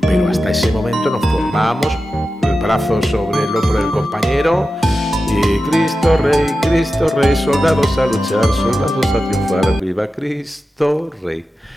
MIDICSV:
0, 0, Header, 1, 6, 480
1, 0, Start_track
1, 0, Tempo, 600000
1, 24, Time_signature, 4, 2, 24, 8
1, 7836, End_track
2, 0, Start_track
2, 0, Title_t, "Synth bell"
2, 0, Program_c, 0, 98
2, 23, Note_on_c, 0, 75, 82
2, 744, Note_on_c, 0, 84, 85
2, 765, Note_off_c, 0, 75, 0
2, 985, Note_on_c, 0, 82, 91
2, 991, Note_off_c, 0, 84, 0
2, 1465, Note_on_c, 0, 79, 89
2, 1479, Note_off_c, 0, 82, 0
2, 1799, Note_off_c, 0, 79, 0
2, 1945, Note_on_c, 0, 77, 94
2, 2665, Note_on_c, 0, 86, 97
2, 2686, Note_off_c, 0, 77, 0
2, 2848, Note_on_c, 0, 88, 71
2, 2854, Note_off_c, 0, 86, 0
2, 2904, Note_off_c, 0, 88, 0
2, 2904, Note_on_c, 0, 86, 91
2, 3383, Note_on_c, 0, 77, 79
2, 3592, Note_off_c, 0, 86, 0
2, 3861, Note_on_c, 0, 81, 96
2, 3878, Note_off_c, 0, 77, 0
2, 4086, Note_off_c, 0, 81, 0
2, 4102, Note_on_c, 0, 83, 88
2, 4341, Note_on_c, 0, 84, 96
2, 4350, Note_off_c, 0, 83, 0
2, 4580, Note_on_c, 0, 81, 91
2, 4590, Note_off_c, 0, 84, 0
2, 4822, Note_on_c, 0, 79, 89
2, 4829, Note_off_c, 0, 81, 0
2, 5062, Note_on_c, 0, 81, 89
2, 5070, Note_off_c, 0, 79, 0
2, 5286, Note_off_c, 0, 81, 0
2, 5302, Note_on_c, 0, 76, 89
2, 5782, Note_on_c, 0, 79, 100
2, 5797, Note_off_c, 0, 76, 0
2, 6006, Note_off_c, 0, 79, 0
2, 6023, Note_on_c, 0, 83, 93
2, 6264, Note_on_c, 0, 84, 101
2, 6270, Note_off_c, 0, 83, 0
2, 6744, Note_on_c, 0, 86, 106
2, 6758, Note_off_c, 0, 84, 0
2, 7222, Note_on_c, 0, 79, 97
2, 7238, Note_off_c, 0, 86, 0
2, 7671, Note_off_c, 0, 79, 0
2, 7703, Note_on_c, 0, 81, 104
2, 7836, Note_off_c, 0, 81, 0
2, 7836, End_track
3, 0, Start_track
3, 0, Title_t, "Analog synth pad"
3, 0, Program_c, 1, 89
3, 3865, Note_on_c, 1, 69, 68
3, 3866, Note_on_c, 1, 60, 72
3, 3866, Note_on_c, 1, 64, 68
3, 3866, Note_on_c, 1, 76, 82
3, 5765, Note_off_c, 1, 69, 0
3, 5766, Note_off_c, 1, 60, 0
3, 5766, Note_off_c, 1, 64, 0
3, 5766, Note_off_c, 1, 76, 0
3, 5785, Note_on_c, 1, 72, 70
3, 5786, Note_on_c, 1, 62, 75
3, 5786, Note_on_c, 1, 67, 69
3, 5786, Note_on_c, 1, 79, 81
3, 7685, Note_off_c, 1, 62, 0
3, 7685, Note_off_c, 1, 72, 0
3, 7686, Note_off_c, 1, 79, 0
3, 7706, Note_on_c, 1, 63, 78
3, 7706, Note_on_c, 1, 70, 69
3, 7707, Note_on_c, 1, 79, 82
3, 7836, Note_off_c, 1, 63, 0
3, 7836, Note_off_c, 1, 67, 0
3, 7836, Note_off_c, 1, 70, 0
3, 7836, Note_off_c, 1, 79, 0
3, 7836, End_track
4, 0, Start_track
4, 0, Title_t, "Tine electric piano"
4, 0, Program_c, 2, 4
4, 23, Note_on_c, 2, 55, 66
4, 23, Note_on_c, 2, 58, 58
4, 24, Note_on_c, 2, 63, 59
4, 24, Note_on_c, 2, 67, 73
4, 1912, Note_off_c, 2, 55, 0
4, 1912, Note_off_c, 2, 58, 0
4, 1912, Note_off_c, 2, 63, 0
4, 1912, Note_off_c, 2, 67, 0
4, 1942, Note_on_c, 2, 53, 64
4, 1942, Note_on_c, 2, 57, 59
4, 1943, Note_on_c, 2, 62, 61
4, 1943, Note_on_c, 2, 65, 69
4, 3831, Note_off_c, 2, 53, 0
4, 3831, Note_off_c, 2, 57, 0
4, 3831, Note_off_c, 2, 62, 0
4, 3831, Note_off_c, 2, 65, 0
4, 3863, Note_on_c, 2, 64, 74
4, 3864, Note_on_c, 2, 52, 65
4, 3864, Note_on_c, 2, 57, 60
4, 3864, Note_on_c, 2, 60, 60
4, 5752, Note_off_c, 2, 52, 0
4, 5752, Note_off_c, 2, 57, 0
4, 5752, Note_off_c, 2, 60, 0
4, 5752, Note_off_c, 2, 64, 0
4, 5784, Note_on_c, 2, 60, 62
4, 5784, Note_on_c, 2, 62, 59
4, 5785, Note_on_c, 2, 55, 67
4, 5785, Note_on_c, 2, 67, 74
4, 7195, Note_off_c, 2, 60, 0
4, 7195, Note_off_c, 2, 62, 0
4, 7196, Note_off_c, 2, 55, 0
4, 7196, Note_off_c, 2, 67, 0
4, 7224, Note_on_c, 2, 55, 52
4, 7224, Note_on_c, 2, 60, 47
4, 7224, Note_on_c, 2, 62, 47
4, 7224, Note_on_c, 2, 67, 58
4, 7694, Note_off_c, 2, 55, 0
4, 7694, Note_off_c, 2, 67, 0
4, 7704, Note_off_c, 2, 60, 0
4, 7704, Note_off_c, 2, 62, 0
4, 7704, Note_on_c, 2, 55, 71
4, 7704, Note_on_c, 2, 58, 63
4, 7704, Note_on_c, 2, 63, 62
4, 7704, Note_on_c, 2, 67, 75
4, 7836, Note_off_c, 2, 55, 0
4, 7836, Note_off_c, 2, 58, 0
4, 7836, Note_off_c, 2, 63, 0
4, 7836, Note_off_c, 2, 67, 0
4, 7836, End_track
5, 0, Start_track
5, 0, Title_t, "Analog synth bass"
5, 0, Program_c, 3, 38
5, 23, Note_on_c, 3, 39, 111
5, 117, Note_off_c, 3, 39, 0
5, 264, Note_on_c, 3, 39, 107
5, 357, Note_off_c, 3, 39, 0
5, 384, Note_on_c, 3, 39, 92
5, 477, Note_off_c, 3, 39, 0
5, 503, Note_on_c, 3, 39, 99
5, 597, Note_off_c, 3, 39, 0
5, 744, Note_on_c, 3, 51, 92
5, 837, Note_off_c, 3, 51, 0
5, 985, Note_on_c, 3, 39, 106
5, 1077, Note_off_c, 3, 39, 0
5, 1104, Note_on_c, 3, 51, 101
5, 1197, Note_off_c, 3, 51, 0
5, 1224, Note_on_c, 3, 39, 92
5, 1317, Note_off_c, 3, 39, 0
5, 1464, Note_on_c, 3, 39, 100
5, 1557, Note_off_c, 3, 39, 0
5, 1703, Note_on_c, 3, 39, 99
5, 1797, Note_off_c, 3, 39, 0
5, 1943, Note_on_c, 3, 38, 106
5, 2037, Note_off_c, 3, 38, 0
5, 2183, Note_on_c, 3, 38, 97
5, 2277, Note_off_c, 3, 38, 0
5, 2304, Note_on_c, 3, 38, 99
5, 2397, Note_off_c, 3, 38, 0
5, 2423, Note_on_c, 3, 38, 95
5, 2517, Note_off_c, 3, 38, 0
5, 2663, Note_on_c, 3, 50, 96
5, 2757, Note_off_c, 3, 50, 0
5, 2905, Note_on_c, 3, 38, 96
5, 2998, Note_off_c, 3, 38, 0
5, 3023, Note_on_c, 3, 50, 99
5, 3116, Note_off_c, 3, 50, 0
5, 3143, Note_on_c, 3, 38, 94
5, 3237, Note_off_c, 3, 38, 0
5, 3384, Note_on_c, 3, 38, 99
5, 3477, Note_off_c, 3, 38, 0
5, 3624, Note_on_c, 3, 38, 97
5, 3717, Note_off_c, 3, 38, 0
5, 3863, Note_on_c, 3, 33, 105
5, 3956, Note_off_c, 3, 33, 0
5, 4103, Note_on_c, 3, 33, 96
5, 4197, Note_off_c, 3, 33, 0
5, 4223, Note_on_c, 3, 33, 94
5, 4317, Note_off_c, 3, 33, 0
5, 4343, Note_on_c, 3, 33, 103
5, 4437, Note_off_c, 3, 33, 0
5, 4583, Note_on_c, 3, 45, 95
5, 4677, Note_off_c, 3, 45, 0
5, 4825, Note_on_c, 3, 33, 109
5, 4918, Note_off_c, 3, 33, 0
5, 4943, Note_on_c, 3, 45, 92
5, 5037, Note_off_c, 3, 45, 0
5, 5065, Note_on_c, 3, 33, 99
5, 5158, Note_off_c, 3, 33, 0
5, 5304, Note_on_c, 3, 33, 104
5, 5397, Note_off_c, 3, 33, 0
5, 5545, Note_on_c, 3, 33, 101
5, 5638, Note_off_c, 3, 33, 0
5, 5784, Note_on_c, 3, 31, 110
5, 5877, Note_off_c, 3, 31, 0
5, 6025, Note_on_c, 3, 31, 94
5, 6118, Note_off_c, 3, 31, 0
5, 6145, Note_on_c, 3, 31, 97
5, 6238, Note_off_c, 3, 31, 0
5, 6264, Note_on_c, 3, 31, 103
5, 6357, Note_off_c, 3, 31, 0
5, 6504, Note_on_c, 3, 43, 95
5, 6597, Note_off_c, 3, 43, 0
5, 6745, Note_on_c, 3, 31, 104
5, 6838, Note_off_c, 3, 31, 0
5, 6864, Note_on_c, 3, 43, 104
5, 6957, Note_off_c, 3, 43, 0
5, 6984, Note_on_c, 3, 31, 100
5, 7077, Note_off_c, 3, 31, 0
5, 7224, Note_on_c, 3, 31, 103
5, 7317, Note_off_c, 3, 31, 0
5, 7464, Note_on_c, 3, 31, 110
5, 7557, Note_off_c, 3, 31, 0
5, 7704, Note_on_c, 3, 39, 118
5, 7797, Note_off_c, 3, 39, 0
5, 7836, End_track
6, 0, Start_track
6, 0, Title_t, "Drums"
6, 23, Note_on_c, 9, 36, 105
6, 103, Note_off_c, 9, 36, 0
6, 503, Note_on_c, 9, 36, 101
6, 505, Note_on_c, 9, 38, 107
6, 583, Note_off_c, 9, 36, 0
6, 585, Note_off_c, 9, 38, 0
6, 985, Note_on_c, 9, 36, 112
6, 1065, Note_off_c, 9, 36, 0
6, 1462, Note_on_c, 9, 38, 112
6, 1463, Note_on_c, 9, 36, 114
6, 1542, Note_off_c, 9, 38, 0
6, 1543, Note_off_c, 9, 36, 0
6, 1943, Note_on_c, 9, 36, 108
6, 2023, Note_off_c, 9, 36, 0
6, 2423, Note_on_c, 9, 36, 101
6, 2425, Note_on_c, 9, 38, 103
6, 2503, Note_off_c, 9, 36, 0
6, 2505, Note_off_c, 9, 38, 0
6, 2905, Note_on_c, 9, 36, 117
6, 2985, Note_off_c, 9, 36, 0
6, 3382, Note_on_c, 9, 38, 112
6, 3384, Note_on_c, 9, 36, 112
6, 3462, Note_off_c, 9, 38, 0
6, 3464, Note_off_c, 9, 36, 0
6, 3863, Note_on_c, 9, 36, 112
6, 3863, Note_on_c, 9, 42, 70
6, 3863, Note_on_c, 9, 49, 90
6, 3943, Note_off_c, 9, 36, 0
6, 3943, Note_off_c, 9, 42, 0
6, 3943, Note_off_c, 9, 49, 0
6, 4105, Note_on_c, 9, 42, 70
6, 4185, Note_off_c, 9, 42, 0
6, 4224, Note_on_c, 9, 42, 53
6, 4304, Note_off_c, 9, 42, 0
6, 4343, Note_on_c, 9, 36, 102
6, 4345, Note_on_c, 9, 38, 108
6, 4346, Note_on_c, 9, 42, 70
6, 4423, Note_off_c, 9, 36, 0
6, 4425, Note_off_c, 9, 38, 0
6, 4426, Note_off_c, 9, 42, 0
6, 4582, Note_on_c, 9, 42, 78
6, 4662, Note_off_c, 9, 42, 0
6, 4704, Note_on_c, 9, 42, 51
6, 4784, Note_off_c, 9, 42, 0
6, 4824, Note_on_c, 9, 42, 71
6, 4825, Note_on_c, 9, 36, 120
6, 4904, Note_off_c, 9, 42, 0
6, 4905, Note_off_c, 9, 36, 0
6, 5065, Note_on_c, 9, 42, 75
6, 5145, Note_off_c, 9, 42, 0
6, 5184, Note_on_c, 9, 42, 50
6, 5264, Note_off_c, 9, 42, 0
6, 5303, Note_on_c, 9, 38, 119
6, 5304, Note_on_c, 9, 36, 113
6, 5306, Note_on_c, 9, 42, 85
6, 5383, Note_off_c, 9, 38, 0
6, 5384, Note_off_c, 9, 36, 0
6, 5386, Note_off_c, 9, 42, 0
6, 5544, Note_on_c, 9, 42, 70
6, 5624, Note_off_c, 9, 42, 0
6, 5664, Note_on_c, 9, 42, 48
6, 5744, Note_off_c, 9, 42, 0
6, 5784, Note_on_c, 9, 36, 113
6, 5784, Note_on_c, 9, 42, 72
6, 5864, Note_off_c, 9, 36, 0
6, 5864, Note_off_c, 9, 42, 0
6, 6025, Note_on_c, 9, 42, 70
6, 6105, Note_off_c, 9, 42, 0
6, 6144, Note_on_c, 9, 42, 54
6, 6224, Note_off_c, 9, 42, 0
6, 6264, Note_on_c, 9, 36, 108
6, 6266, Note_on_c, 9, 38, 109
6, 6267, Note_on_c, 9, 42, 69
6, 6344, Note_off_c, 9, 36, 0
6, 6346, Note_off_c, 9, 38, 0
6, 6347, Note_off_c, 9, 42, 0
6, 6503, Note_on_c, 9, 42, 75
6, 6583, Note_off_c, 9, 42, 0
6, 6624, Note_on_c, 9, 42, 51
6, 6704, Note_off_c, 9, 42, 0
6, 6744, Note_on_c, 9, 42, 73
6, 6745, Note_on_c, 9, 36, 121
6, 6824, Note_off_c, 9, 42, 0
6, 6825, Note_off_c, 9, 36, 0
6, 6985, Note_on_c, 9, 42, 75
6, 7065, Note_off_c, 9, 42, 0
6, 7103, Note_on_c, 9, 42, 50
6, 7183, Note_off_c, 9, 42, 0
6, 7222, Note_on_c, 9, 38, 117
6, 7224, Note_on_c, 9, 36, 118
6, 7225, Note_on_c, 9, 42, 84
6, 7302, Note_off_c, 9, 38, 0
6, 7304, Note_off_c, 9, 36, 0
6, 7305, Note_off_c, 9, 42, 0
6, 7464, Note_on_c, 9, 42, 70
6, 7544, Note_off_c, 9, 42, 0
6, 7585, Note_on_c, 9, 42, 49
6, 7665, Note_off_c, 9, 42, 0
6, 7704, Note_on_c, 9, 36, 116
6, 7704, Note_on_c, 9, 42, 70
6, 7784, Note_off_c, 9, 36, 0
6, 7784, Note_off_c, 9, 42, 0
6, 7836, End_track
0, 0, End_of_file